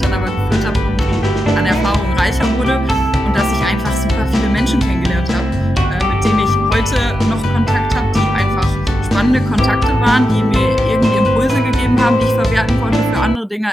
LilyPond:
<<
  \new Staff \with { instrumentName = "Synth keys" } { \time 4/4 \key c \lydian \tempo 4 = 126 <fis' g' b'>8 <fis' g' b'>8 <fis' g' b'>8 <fis' g' a'>8 <fis' g' b'>8 <fis' g' b'>8 <fis' g' b'>8 <fis' g' b'>8 | r1 | r1 | r1 |
r1 | <c' a' b'>8 <c' a' b'>8 <c' a' b'>8 <c' a' b'>8 <c' a' b'>8 <c' a' b'>8 <c' a' d''>8 <c' a' b'>8 | <c' a' b'>8 <c' a' b'>8 <c' a' b'>8 <c' a' b'>8 <c' a' b'>8 <c' a' b'>8 <c' a' b'>8 <c' a' b'>8 | }
  \new Staff \with { instrumentName = "Clean electric guitar" } { \time 4/4 \key c \lydian <d' fis'>8 <fis' a'>8 <d' g'>8 <g' b'>8 <fis' a'>8 <e' g'>8 <b e'>4 | <c' e'>8 <fis' a'>8 <e' g'>4 <e' a'>8 <e' g'>4 <g' b'>8 | <c' e'>8 <fis' a'>8 <e' g'>8 <g' b'>8 <e' a'>8 <e' g'>8 <c' e'>4 | <d' g'>8 <fis' a'>8 <d' g'>4 <d' a'>8 <e' g'>4 <g' b'>8 |
<d' g'>8 <fis' a'>8 <g' b'>8 <b' d''>8 <g' b'>8 <fis' a'>8 <d' g'>4 | <c' e'>8 <fis' a'>8 <e' g'>4 <e' a'>8 <e' g'>4 <g' b'>8 | <c' e'>8 <fis' a'>8 <e' g'>8 <g' b'>8 <e' a'>8 <e' g'>8 <c' e'>4 | }
  \new Staff \with { instrumentName = "Clean electric guitar" } { \time 4/4 \key c \lydian r2. d'8 e'8~ | e'4 e'8 g'8 a'4 g'8 e'8~ | e'8 r2. r8 | fis'8 g'4. b'2 |
a'4 g'4 r2 | g'8 a'4. c''4 c''4 | b'4 c''4 r4 d'8 e'8 | }
  \new Staff \with { instrumentName = "Steel-string acoustic guitar" } { \time 4/4 \key c \lydian <g b d' fis' b'>8. <d' fis' b'>8. <b d' fis' b'>4 <b d' fis' b'>8 <b d' fis' b'>4 | <c g c' e'>4. <c g c' e'>16 <g c' e'>8. <c g c' e'>8 <c g c' e'>8 <c g c'>8 | <c g c' e'>4. <c g c' e'>16 <g c' e'>8. <c g c' e'>8 <c g c' e'>8 <c g c' e'>8 | <g, d g b d' g'>4. <g b d' g'>16 <g b d' g'>8. <g b d' g'>8 <g b d' g'>8 <g b d' g'>8 |
<g, d g b d' g'>4. <g b d' g'>16 <g b d' g'>8. <g b d' g'>8 <g b d' g'>8 <g b d' g'>8 | <a, e a c' e' b'>4. <a c' e' b'>16 <a c' e' b'>8. <a c' e' b'>8 <a c' e' b'>8 <a c' e' b'>8 | <a, e a c' e' b'>4. <a c' e' b'>16 <a c' e' b'>8. <a c' e' b'>8 <a c' e' b'>8 <a c' e' b'>8 | }
  \new Staff \with { instrumentName = "Picked electric bass" } { \clef bass \time 4/4 \key c \lydian g,,8 r16 g,,16 g,,8 g,,8 g,,8 g,,8 g,,8 b,,8 | c,8 r16 c,16 c,8 c,8 c,8 c,8 c,8 b,,8 | c,8 r16 c,16 c,8 c,8 c,8 c,8 c,8 fis,,8 | g,,8 r16 g,,16 g,,8 g,,8 g,,8 g,,8 g,,8 fis,,8 |
g,,8 r16 g,,16 g,,8 g,,8 g,,8 g,,8 g,,8 g,,8 | a,,8 r16 a,,16 a,,8 a,,8 a,,8 a,,8 a,,8 g,,8 | a,,8 r16 a,,16 a,,8 a,,8 a,,8 a,,8 a,,8 c,8 | }
  \new DrumStaff \with { instrumentName = "Drums" } \drummode { \time 4/4 <hh bd>8 hh8 <hh sn>8 <hh bd>8 <bd sn>16 sn16 sn16 sn16 sn8 sn16 sn16 | <hh bd>8 <hh bd>8 <hh sn>8 hh8 <hh bd>8 <hh bd>8 <hh sn>8 hh8 | hh8 <hh bd>8 <hh sn>8 hh8 <hh bd>8 <hh bd>8 <hh sn>8 hh8 | <hh bd>8 <hh bd>8 <hh sn>8 hh8 <hh bd>8 <hh bd>8 <hh sn>8 hh8 |
hh8 <hh bd>8 <hh sn>8 hh8 <hh bd>8 <hh bd>8 <hh sn>8 hho8 | <hh bd>8 <hh bd>8 <hh sn>8 hh8 <hh bd>8 <hh bd>8 <hh sn>8 hh8 | hh8 <hh bd>8 <hh sn>8 hh8 <hh bd>8 <hh bd>8 <hh sn>8 hh8 | }
>>